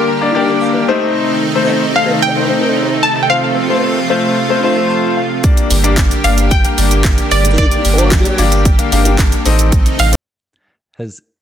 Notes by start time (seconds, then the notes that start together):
Already playing: D3 G3 A#3 G4 D5
0.08 A#5
0.21 A#3 D4 G4 D5
0.35 A#3 D4 G4 D5 G5
0.62 F5
0.88 C3 D#3 A3 C4 D#4 C5 D#5
1.55 A3 C4 D#4 C5
1.95 A3 C4 D#4 A4 F5
2.22 G5
2.36 A3 C4 D#4 C5
2.49 A3 C4 D#4 C5
3.03 A5
3.23 G5
3.29 F3 A3 C4 F4 C5 F5
3.70 A3 C4 F4 C5
4.10 A3 C4 F4 C5
4.50 A3 C4 F4 C5
4.63 A3 C4 F4 C5 C6
4.90 A5
5.17 F5
5.44 D3 G3 A#3 D4 G4 D5, kick, closed hi-hat, shaker
5.57 closed hi-hat, shaker
5.71 G1, open hi-hat, shaker
5.84 A#3 D4 G4 D5, closed hi-hat, shaker
5.97 kick, snare, clap, closed hi-hat, shaker
6.11 closed hi-hat, shaker
6.24 G1 A#3 D4 G4 D5 F5, open hi-hat, shaker
6.38 closed hi-hat, shaker
6.51 G5, kick, closed hi-hat, shaker
6.64 A#3 D4 G4 A#4, closed hi-hat, shaker
6.78 G1 A#3 D4 G4 D5, open hi-hat, shaker
6.91 closed hi-hat, shaker
7.04 kick, snare, clap, closed hi-hat, shaker
7.18 closed hi-hat, shaker
7.31 G1 D5, open hi-hat, shaker
7.45 closed hi-hat, shaker
7.58 A#3 D4 G4 D5, kick, closed hi-hat, shaker
7.71 closed hi-hat, shaker
7.85 G1, open hi-hat, shaker
7.98 A#3 D4 G4 D5, closed hi-hat, shaker
8.12 kick, snare, clap, closed hi-hat, shaker
8.25 closed hi-hat, shaker
8.38 G1 A#3 D4 G4 D5 F5, open hi-hat, shaker
8.52 closed hi-hat, shaker
8.65 G5, kick, closed hi-hat, shaker
8.78 A#3 D4 G4 F5, closed hi-hat, shaker
8.92 G1 A#3 D4 G4 F5, open hi-hat, shaker
9.05 closed hi-hat, shaker
9.19 kick, snare, clap, closed hi-hat, shaker
9.32 closed hi-hat, shaker
9.45 A1 C3 D#3 A3 C4 D#4 A4 D#5, open hi-hat, shaker
9.59 closed hi-hat, shaker
9.72 kick, closed hi-hat, shaker
9.86 closed hi-hat, shaker
9.99 A1 F5, open hi-hat, shaker